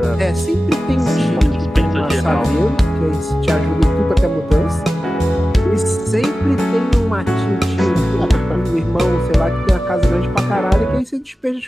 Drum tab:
HH |xxxxxxxx|xxxxxxxx|xxxxxxxx|xxxxxxxx|
SD |--r---r-|--r---r-|--r---r-|--r---r-|
BD |----oo--|o--ooo--|o---o---|o--ooo-o|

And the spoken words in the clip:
é. é sempre tem um Sim, tio que tem uma saveiro, que aí te ajuda em tudo até mudança. E sempre tem um matinho, tio, tu, irmão, sei lá, que tem uma casa grande pra caralho, que aí você despeja as